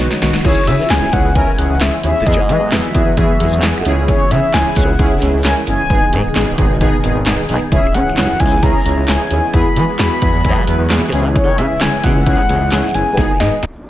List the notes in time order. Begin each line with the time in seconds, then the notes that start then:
Already playing: C#3 F#3 B3 D#4 F#4 C#5
0.00 B3 D#4 F#4
0.11 snare
0.22 B1 D#3 B3 D#4 F#4, snare, open hi-hat
0.33 snare
0.45 C#2 C#3 E3 G#3 B3 C#4 E4 G#4 C#5, kick, closed hi-hat, crash
0.67 C#3 C#4 E4 G#4 E5, closed hi-hat
0.90 C#2 C#4 E4 G#4 G#5, snare, clap, closed hi-hat
1.13 C#2 C#4 E4 G#4 F#5, kick, closed hi-hat
1.24 C#2
1.35 C#2 C#4 E4 A#4 G#5, kick, closed hi-hat
1.58 C#2 C#4 E4 G#4 F#5, closed hi-hat
1.70 C#2
1.81 C#2 C#4 E4 G#4 E5, snare, clap, closed hi-hat
2.04 D#2 C#4 E4 G#4 E5, closed hi-hat
2.26 E2 F#3 B3 E4 F#4 G#4 D#5, kick, closed hi-hat
2.49 E3 B3 E4 G#4 D#5, closed hi-hat
2.72 E2 B3 E4 G#4 E5, snare, clap, closed hi-hat
2.95 E2 B3 E4 G#4, kick, closed hi-hat
3.06 E2
3.17 E2 B3 E4 G#4 E5, kick, closed hi-hat
3.40 E2 B3 E4 G#4, closed hi-hat
3.51 E2
3.63 E2 B3 E4 G#4, snare, clap, closed hi-hat
3.85 C#2 C#3 C#4 E4 G#4, closed hi-hat
4.08 C#5, kick, closed hi-hat
4.31 C#3 C#4 E4 G#4 E5, closed hi-hat
4.54 C#2 C#4 E4 G#4 G#5, snare, clap, closed hi-hat
4.76 C#2 C#4 E4 G#4 F#5, kick, closed hi-hat
4.88 C#2
4.99 C#2 C#4 E4 G#4, kick, closed hi-hat
5.22 C#2 C#4 E4 G#4, closed hi-hat
5.33 C#2
5.45 C#2 C#4 E4 A#4 G#5, snare, clap, closed hi-hat
5.67 F#1 C#4 E4 G#4 G#5, closed hi-hat
5.90 G#1 B2 D#3 B3 D#4 G#4, kick, closed hi-hat
6.13 G#2 B3 D#4 G#4, closed hi-hat
6.35 G#1 B3 D#4 G#4, snare, clap, closed hi-hat
6.58 G#1 B3 D#4 G#4, kick, closed hi-hat
6.70 G#1
6.81 G#1 B3 D#4 G#4, kick, closed hi-hat
7.04 G#1 B3 D#4 G#4, closed hi-hat
7.15 G#1
7.26 G#1 B3 D#4 G#4, snare, clap, closed hi-hat
7.49 B1 B3 D#4 G#4, open hi-hat
7.72 C#2 C#3 E3 G#3 B3 C#4 E4 G#4 E5, kick, closed hi-hat
7.94 C#3 C#4 E4 G#4 F#5, closed hi-hat
8.17 C#2 C#4 E4 G#4 F#5, snare, clap, closed hi-hat
8.40 C#2 C#4 E4 G#4 G#5, kick, closed hi-hat
8.51 C#2
8.63 C#2 C#4 E4 G#4 A#5, kick, closed hi-hat
8.85 C#2 C#4 E4 G#4, closed hi-hat
8.97 C#2
9.08 C#2 C#4 E4 G#4 G#5, snare, clap, closed hi-hat
9.31 D#2 C#4 E4 G#4, closed hi-hat
9.54 E2 F#3 B3 E4 F#4 G#4 B5, kick, closed hi-hat
9.76 E3 B3 E4 G#4, closed hi-hat
9.99 E2 B3 E4 G#4 B5, snare, clap, closed hi-hat
10.22 E2 B3 E4 G#4, kick, closed hi-hat
10.33 E2
10.45 E2 B3 E4 G#4, kick, closed hi-hat
10.67 E2 B3 E4 B4, closed hi-hat
10.79 E2
10.90 E2 B3 E4 G#4, snare, clap, closed hi-hat
11.13 C#2 C#3 G#3 C#4 E4 G#4, closed hi-hat
11.35 C#5, kick, closed hi-hat
11.58 C#3 C#4 E4 G#4 E5, closed hi-hat
11.81 C#2 C#4 E4 G#4 G#5, snare, clap, closed hi-hat
12.04 C#2 C#4 E4 G#4 F#5, kick, closed hi-hat
12.15 C#2
12.26 C#2 C#4 E4 G#4, kick, closed hi-hat
12.49 C#2 C#4 E4 G#4, closed hi-hat
12.60 C#2
12.72 C#2 C#4 E4 G#4, snare, clap, closed hi-hat
12.94 F#1 C#4 E4 G#4 G#5, closed hi-hat
13.17 G#1 B2 D#3 B3 D#4 G#4, kick, snare, closed hi-hat
13.40 G#2 B3 D#4 G#4 D#5, snare, closed hi-hat
13.63 G#1 B3 D#4 A#4 D#5, snare, closed hi-hat